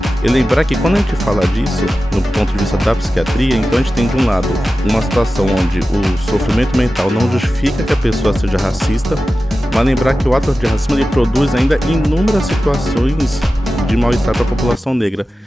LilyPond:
<<
  \new Staff \with { instrumentName = "Synth stab" } { \time 4/4 \key fis \minor \tempo 4 = 130 <fis cis' a'>16 r8 <fis cis' a'>16 r8 <fis cis' a'>16 r8 <fis cis' a'>16 r8 <fis cis' a'>16 r8 <fis cis' a'>16 | r8. <fis cis' a'>16 r8 <fis cis' a'>16 r8 <fis cis' a'>16 r8 <fis cis' a'>16 r8 <fis cis' a'>16 | <fis cis' a'>16 r8 <fis cis' a'>16 r8 <fis cis' a'>16 r8 <fis cis' a'>16 r8 <fis cis' a'>16 r8 <fis cis' a'>16 | <fis cis' a'>16 r8 <fis cis' a'>16 r8 <fis cis' a'>16 r8 <fis cis' a'>16 <fis cis' a'>16 <fis cis' a'>16 r16 <fis cis' a'>16 r8 |
<fis cis' a'>16 r8 <fis cis' a'>16 r8 <fis cis' a'>16 r8 <fis cis' a'>16 r8 <fis cis' a'>16 r8 <fis cis' a'>16 | <fis cis' a'>16 r8 <fis cis' a'>16 r8 <fis cis' a'>16 r8 <fis cis' a'>16 r8 <fis cis' a'>16 r8 <fis cis' a'>16 | <fis cis' a'>16 r8 <fis cis' a'>16 r8 <fis cis' a'>16 r8 <fis cis' a'>16 r8 <fis cis' a'>16 r8 <fis cis' a'>16 | <fis cis' a'>16 r8 <fis cis' a'>16 r8 <fis cis' a'>16 r8 <fis cis' a'>16 r8 <fis cis' a'>16 r8 <fis cis' a'>16 | }
  \new Staff \with { instrumentName = "Synth drone" } { \time 4/4 \key fis \minor <fis cis'>1~ | <fis cis'>1~ | <fis cis'>1~ | <fis cis'>1 |
<fis cis'>1~ | <fis cis'>1~ | <fis cis'>1~ | <fis cis'>1 | }
  \new Staff \with { instrumentName = "Synth arpeggio sound" } { \clef bass \time 4/4 \key fis \minor r8 fis16 r8. a16 d'16 fis16 fis16 g16 r8. fis16 r16 | r8 a16 d'16 fis16 fis16 g16 r8. fis16 r8. a16 d'16 | fis16 fis16 g16 r8. fis16 r8. a16 d'16 fis16 fis16 g16 r16 | r8 fis16 r8. a16 d'16 fis16 fis16 g16 r8. fis16 r16 |
r8 fis16 r8. a16 d'16 fis16 fis16 g16 r8. fis16 r16 | r8 a16 d'16 fis16 fis16 g16 r8. fis16 r8. a16 d'16 | fis16 fis16 g16 r8. fis16 r8. a16 d'16 fis16 fis16 g16 r16 | r8 fis16 r8. a16 d'16 fis16 fis16 g16 fis16 r16 fis16 fis16 g16 | }
  \new Staff \with { instrumentName = "Analog synth bass" } { \clef bass \time 4/4 \key fis \minor r8 fis,,8 r8 fis,,16 fis,,8 r16 fis,,8 r8 fis,,8 | r8 fis,,8 r8 fis,,16 fis,,8 r16 fis,,8 r8 fis,,8 | r8 fis,,8 r8 fis,,16 fis,,8 r16 fis,,8 r8 fis,,8 | r8 fis,,8 r8 fis,,16 fis,,8 r16 fis,,8 r8 fis,8 |
r8 fis,,8 r8 fis,,16 fis,,8 r16 fis,,8 r8 fis,,8 | r8 fis,,8 r8 fis,,16 fis,,8 r16 fis,,8 r8 fis,,8 | r8 fis,,8 r8 fis,,16 fis,,8 r16 fis,,8 r8 fis,,8 | r8 fis,,8 r8 fis,,16 fis,,8 r16 fis,,8 r8 fis,,8 | }
  \new DrumStaff \with { instrumentName = "Drums" } \drummode { \time 4/4 <hc hh bd tamb>16 <hh tamb>16 <hho tamb>16 <hh tamb>16 <hc hh bd tamb>16 <hh tamb>16 <hho tamb>16 <hh tamb>16 <hc hh bd tamb>16 <hh tamb>16 <hho tamb>16 <hh tamb>16 <hc hh bd tamb>16 <hh tamb>16 <hho tamb>16 <hh tamb>16 | <hc hh bd tamb>16 <hh tamb>16 <hho bd tamb>16 <hh tamb>16 <hc hh bd tamb>16 <hh tamb>16 <hho tamb>16 <hh tamb>16 <hc hh bd tamb>16 <hh tamb>16 <hho bd tamb>16 <hh tamb>16 <hc hh bd tamb>16 <hh tamb>16 <hho tamb>16 <hh tamb>16 | <hc hh bd tamb>16 <hh tamb>16 <hho tamb>16 <hh tamb>16 <hc hh bd tamb>16 <hh tamb>16 <hho tamb>16 <hh tamb>16 <hc hh bd tamb>16 <hh tamb>16 <hho tamb>16 <hh tamb>16 <hc hh bd tamb>16 <hh tamb>16 <hho tamb>16 <hh tamb>16 | <hc hh bd tamb>16 <hh tamb>16 <hho bd tamb>16 <hh tamb>16 <hc hh bd tamb>16 <hh tamb>16 <hho tamb>16 <hh tamb>16 <hc hh bd tamb>16 <hh tamb>16 <hho bd tamb>16 <hh tamb>16 <hc hh tamb>16 <hh tamb>16 <hho tamb>16 <hh tamb>16 |
<hh bd tamb>16 <hh tamb>16 <hho tamb>16 <hh tamb>16 <hc hh bd tamb>16 <hh tamb>16 <hho tamb>16 <hh tamb>16 <hh bd tamb>16 <hh tamb>16 <hho tamb>16 <hh tamb>16 <hc hh bd tamb>16 <hh tamb>16 <hho tamb>16 <hh tamb>16 | <hh bd tamb>16 <hh tamb>16 <hho bd tamb>16 <hh tamb>16 <hc hh bd tamb>16 <hh tamb>16 <hho tamb>16 <hh tamb>16 <hh bd tamb>16 <hh tamb>16 <hho bd tamb>16 <hh tamb>16 <hc hh bd tamb>16 <hh tamb>16 <hho tamb>16 <hh tamb>16 | <hh bd tamb>16 <hh tamb>16 <hho tamb>16 <hh tamb>16 <hc hh bd tamb>16 <hh tamb>16 <hho tamb>16 <hh tamb>16 <hh bd tamb>16 <hh tamb>16 <hho tamb>16 <hh tamb>16 <hc hh bd tamb>16 <hh tamb>16 <hho tamb>16 <hh tamb>16 | <hh bd tamb>16 <hh tamb>16 <hho bd tamb>16 <hh tamb>16 <hc hh bd tamb>16 <hh tamb>16 <hho tamb>16 <hh tamb>16 <hh bd tamb>16 <hh tamb>16 <hho bd tamb>16 tamb16 <hc hh bd tamb>16 <hh tamb>16 <hho tamb>16 <hh tamb>16 | }
>>